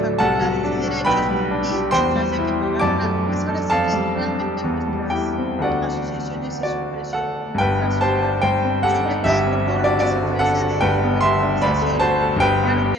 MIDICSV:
0, 0, Header, 1, 2, 480
1, 0, Start_track
1, 0, Key_signature, 1, "major"
1, 0, Tempo, 873362
1, 120, Time_signature, 2, 2, 24, 8
1, 2033, Tempo, 934579
1, 2513, Tempo, 1008403
1, 3473, Tempo, 961538
1, 3953, Tempo, 833333
1, 4913, Tempo, 791557
1, 7140, End_track
2, 0, Start_track
2, 0, Title_t, "Grand piano"
2, 0, Program_c, 0, 0
2, 0, Control_c, 0, 64, 127
2, 0, Note_on_c, 0, 38, 57
2, 0, Note_on_c, 0, 45, 43
2, 0, Note_on_c, 0, 54, 51
2, 0, Note_on_c, 0, 57, 50
2, 0, Note_on_c, 0, 62, 66
2, 0, Note_on_c, 0, 66, 66
2, 0, Note_on_c, 0, 69, 62
2, 0, Note_on_c, 0, 74, 82
2, 0, Note_on_c, 0, 78, 87
2, 67, Note_off_c, 0, 54, 0
2, 90, Note_off_c, 0, 62, 0
2, 90, Note_off_c, 0, 69, 0
2, 93, Note_off_c, 0, 38, 0
2, 102, Note_on_c, 0, 81, 95
2, 108, Note_off_c, 0, 74, 0
2, 108, Note_off_c, 0, 78, 0
2, 108, Note_on_c, 0, 78, 75
2, 110, Note_on_c, 0, 69, 72
2, 111, Note_on_c, 0, 36, 64
2, 116, Note_off_c, 0, 57, 0
2, 131, Control_c, 0, 64, 0
2, 133, Note_off_c, 0, 45, 0
2, 135, Note_off_c, 0, 66, 0
2, 229, Note_on_c, 0, 54, 51
2, 232, Control_c, 0, 64, 127
2, 352, Note_on_c, 0, 62, 57
2, 421, Note_off_c, 0, 54, 0
2, 475, Note_on_c, 0, 66, 57
2, 540, Note_off_c, 0, 62, 0
2, 562, Note_off_c, 0, 78, 0
2, 563, Note_off_c, 0, 69, 0
2, 571, Note_off_c, 0, 36, 0
2, 575, Note_on_c, 0, 83, 95
2, 580, Note_off_c, 0, 81, 0
2, 583, Note_on_c, 0, 79, 76
2, 585, Note_on_c, 0, 71, 75
2, 587, Note_on_c, 0, 35, 61
2, 590, Note_off_c, 0, 66, 0
2, 599, Control_c, 0, 64, 0
2, 700, Control_c, 0, 64, 127
2, 708, Note_on_c, 0, 55, 49
2, 830, Note_on_c, 0, 62, 55
2, 897, Note_off_c, 0, 55, 0
2, 943, Note_on_c, 0, 67, 50
2, 1018, Note_off_c, 0, 62, 0
2, 1038, Note_off_c, 0, 79, 0
2, 1039, Note_off_c, 0, 71, 0
2, 1048, Note_off_c, 0, 35, 0
2, 1050, Note_on_c, 0, 84, 104
2, 1056, Note_off_c, 0, 83, 0
2, 1057, Note_on_c, 0, 72, 78
2, 1057, Note_on_c, 0, 79, 78
2, 1059, Note_on_c, 0, 40, 62
2, 1063, Note_off_c, 0, 67, 0
2, 1073, Control_c, 0, 64, 0
2, 1180, Control_c, 0, 64, 127
2, 1185, Note_on_c, 0, 55, 48
2, 1311, Note_on_c, 0, 64, 52
2, 1380, Note_off_c, 0, 55, 0
2, 1436, Note_on_c, 0, 67, 54
2, 1503, Note_off_c, 0, 64, 0
2, 1524, Note_off_c, 0, 72, 0
2, 1524, Note_off_c, 0, 79, 0
2, 1532, Note_off_c, 0, 40, 0
2, 1536, Note_on_c, 0, 86, 94
2, 1543, Note_off_c, 0, 84, 0
2, 1544, Note_on_c, 0, 81, 72
2, 1547, Note_on_c, 0, 74, 67
2, 1549, Note_on_c, 0, 42, 61
2, 1553, Note_off_c, 0, 67, 0
2, 1559, Control_c, 0, 64, 0
2, 1660, Control_c, 0, 64, 127
2, 1667, Note_on_c, 0, 57, 45
2, 1796, Note_on_c, 0, 62, 51
2, 1860, Note_off_c, 0, 57, 0
2, 1916, Note_on_c, 0, 69, 48
2, 1987, Note_off_c, 0, 62, 0
2, 2008, Note_off_c, 0, 81, 0
2, 2010, Note_off_c, 0, 74, 0
2, 2018, Note_off_c, 0, 42, 0
2, 2026, Note_off_c, 0, 86, 0
2, 2028, Note_off_c, 0, 69, 0
2, 2032, Note_on_c, 0, 81, 95
2, 2036, Note_on_c, 0, 69, 76
2, 2038, Note_on_c, 0, 77, 74
2, 2041, Control_c, 0, 64, 0
2, 2042, Note_on_c, 0, 41, 57
2, 2149, Control_c, 0, 64, 127
2, 2153, Note_on_c, 0, 55, 43
2, 2268, Note_on_c, 0, 62, 46
2, 2343, Note_off_c, 0, 55, 0
2, 2394, Note_on_c, 0, 67, 45
2, 2463, Note_off_c, 0, 62, 0
2, 2504, Note_off_c, 0, 41, 0
2, 2515, Note_off_c, 0, 67, 0
2, 2516, Note_on_c, 0, 40, 52
2, 2521, Control_c, 0, 64, 0
2, 2625, Control_c, 0, 64, 127
2, 2630, Note_on_c, 0, 55, 39
2, 2727, Note_off_c, 0, 69, 0
2, 2728, Note_off_c, 0, 77, 0
2, 2735, Note_on_c, 0, 79, 65
2, 2740, Note_on_c, 0, 67, 45
2, 2744, Note_off_c, 0, 81, 0
2, 2746, Note_on_c, 0, 64, 40
2, 2816, Note_off_c, 0, 55, 0
2, 2870, Note_on_c, 0, 60, 37
2, 2936, Note_off_c, 0, 64, 0
2, 2964, Note_off_c, 0, 67, 0
2, 2965, Note_on_c, 0, 38, 46
2, 2971, Note_off_c, 0, 40, 0
2, 2975, Note_on_c, 0, 57, 35
2, 2979, Note_off_c, 0, 79, 0
2, 2980, Note_on_c, 0, 62, 36
2, 2982, Note_on_c, 0, 78, 64
2, 2987, Note_off_c, 0, 60, 0
2, 2987, Note_on_c, 0, 66, 48
2, 2991, Note_on_c, 0, 74, 48
2, 2994, Control_c, 0, 64, 0
2, 3082, Control_c, 0, 64, 127
2, 3457, Note_off_c, 0, 74, 0
2, 3463, Note_off_c, 0, 66, 0
2, 3464, Note_on_c, 0, 74, 66
2, 3470, Note_on_c, 0, 66, 48
2, 3704, Note_off_c, 0, 78, 0
2, 3706, Note_off_c, 0, 66, 0
2, 3712, Note_on_c, 0, 78, 69
2, 3719, Note_on_c, 0, 69, 55
2, 3720, Note_off_c, 0, 74, 0
2, 3920, Note_on_c, 0, 43, 58
2, 3923, Note_off_c, 0, 38, 0
2, 3928, Note_off_c, 0, 57, 0
2, 3931, Note_off_c, 0, 62, 0
2, 3933, Note_off_c, 0, 69, 0
2, 3939, Note_on_c, 0, 79, 89
2, 3946, Note_off_c, 0, 78, 0
2, 3948, Note_on_c, 0, 31, 58
2, 3950, Note_on_c, 0, 71, 66
2, 3961, Control_c, 0, 64, 0
2, 4064, Control_c, 0, 64, 127
2, 4072, Note_on_c, 0, 59, 45
2, 4173, Note_off_c, 0, 71, 0
2, 4181, Note_on_c, 0, 81, 87
2, 4184, Note_off_c, 0, 79, 0
2, 4187, Note_on_c, 0, 67, 51
2, 4187, Note_on_c, 0, 72, 69
2, 4263, Note_off_c, 0, 59, 0
2, 4307, Note_on_c, 0, 62, 47
2, 4381, Note_off_c, 0, 67, 0
2, 4397, Note_off_c, 0, 43, 0
2, 4411, Note_off_c, 0, 72, 0
2, 4414, Note_off_c, 0, 31, 0
2, 4416, Note_on_c, 0, 79, 91
2, 4423, Note_on_c, 0, 72, 66
2, 4424, Note_on_c, 0, 43, 57
2, 4426, Note_off_c, 0, 81, 0
2, 4429, Note_off_c, 0, 62, 0
2, 4439, Control_c, 0, 64, 0
2, 4526, Control_c, 0, 64, 127
2, 4547, Note_on_c, 0, 60, 46
2, 4651, Note_off_c, 0, 72, 0
2, 4654, Note_on_c, 0, 78, 89
2, 4661, Note_on_c, 0, 67, 52
2, 4661, Note_on_c, 0, 69, 65
2, 4664, Note_off_c, 0, 79, 0
2, 4743, Note_off_c, 0, 60, 0
2, 4782, Note_on_c, 0, 63, 46
2, 4859, Note_off_c, 0, 67, 0
2, 4890, Note_off_c, 0, 69, 0
2, 4890, Note_on_c, 0, 76, 87
2, 4893, Note_off_c, 0, 43, 0
2, 4895, Note_on_c, 0, 31, 57
2, 4898, Note_on_c, 0, 67, 68
2, 4902, Note_on_c, 0, 43, 61
2, 4904, Note_off_c, 0, 78, 0
2, 4907, Note_off_c, 0, 63, 0
2, 4924, Control_c, 0, 64, 0
2, 5028, Note_on_c, 0, 60, 47
2, 5031, Control_c, 0, 64, 127
2, 5153, Note_on_c, 0, 66, 52
2, 5223, Note_off_c, 0, 60, 0
2, 5242, Note_off_c, 0, 67, 0
2, 5249, Note_off_c, 0, 66, 0
2, 5254, Note_on_c, 0, 74, 83
2, 5258, Note_on_c, 0, 66, 65
2, 5263, Note_off_c, 0, 76, 0
2, 5263, Note_on_c, 0, 62, 53
2, 5341, Note_off_c, 0, 74, 0
2, 5350, Note_on_c, 0, 74, 83
2, 5353, Note_off_c, 0, 66, 0
2, 5362, Note_on_c, 0, 66, 65
2, 5367, Note_on_c, 0, 60, 48
2, 5452, Note_off_c, 0, 62, 0
2, 5483, Note_on_c, 0, 50, 44
2, 5563, Note_off_c, 0, 60, 0
2, 5588, Note_on_c, 0, 78, 97
2, 5591, Note_off_c, 0, 66, 0
2, 5595, Note_on_c, 0, 69, 71
2, 5598, Note_on_c, 0, 62, 54
2, 5602, Note_off_c, 0, 74, 0
2, 5682, Note_off_c, 0, 50, 0
2, 5720, Note_on_c, 0, 66, 49
2, 5801, Note_off_c, 0, 62, 0
2, 5827, Note_off_c, 0, 31, 0
2, 5830, Note_off_c, 0, 69, 0
2, 5831, Note_off_c, 0, 43, 0
2, 5839, Note_on_c, 0, 79, 94
2, 5844, Note_off_c, 0, 78, 0
2, 5845, Note_on_c, 0, 31, 63
2, 5846, Note_on_c, 0, 71, 73
2, 5850, Note_off_c, 0, 66, 0
2, 5850, Note_on_c, 0, 43, 62
2, 5872, Control_c, 0, 64, 0
2, 5963, Control_c, 0, 64, 127
2, 5975, Note_on_c, 0, 59, 51
2, 6078, Note_off_c, 0, 71, 0
2, 6082, Note_on_c, 0, 84, 107
2, 6090, Note_on_c, 0, 67, 56
2, 6091, Note_on_c, 0, 76, 75
2, 6092, Note_off_c, 0, 79, 0
2, 6172, Note_off_c, 0, 59, 0
2, 6216, Note_on_c, 0, 62, 58
2, 6290, Note_off_c, 0, 67, 0
2, 6321, Note_off_c, 0, 76, 0
2, 6322, Note_off_c, 0, 31, 0
2, 6324, Note_off_c, 0, 43, 0
2, 6330, Note_on_c, 0, 83, 90
2, 6333, Note_on_c, 0, 74, 68
2, 6334, Note_off_c, 0, 84, 0
2, 6339, Note_on_c, 0, 38, 69
2, 6341, Note_off_c, 0, 62, 0
2, 6355, Control_c, 0, 64, 0
2, 6433, Control_c, 0, 64, 127
2, 6452, Note_on_c, 0, 57, 55
2, 6560, Note_on_c, 0, 81, 99
2, 6563, Note_off_c, 0, 74, 0
2, 6565, Note_on_c, 0, 72, 78
2, 6570, Note_on_c, 0, 66, 64
2, 6579, Note_off_c, 0, 83, 0
2, 6651, Note_off_c, 0, 57, 0
2, 6700, Note_on_c, 0, 69, 60
2, 6771, Note_off_c, 0, 66, 0
2, 6784, Note_on_c, 0, 31, 76
2, 6800, Note_off_c, 0, 72, 0
2, 6807, Note_on_c, 0, 79, 107
2, 6811, Note_off_c, 0, 38, 0
2, 6815, Note_off_c, 0, 81, 0
2, 6817, Note_on_c, 0, 71, 82
2, 6825, Note_off_c, 0, 69, 0
2, 6838, Control_c, 0, 64, 0
2, 6922, Control_c, 0, 64, 127
2, 6945, Note_on_c, 0, 59, 54
2, 7073, Note_on_c, 0, 67, 61
2, 7140, Note_off_c, 0, 31, 0
2, 7140, Note_off_c, 0, 59, 0
2, 7140, Note_off_c, 0, 67, 0
2, 7140, Note_off_c, 0, 71, 0
2, 7140, Note_off_c, 0, 79, 0
2, 7140, End_track
0, 0, End_of_file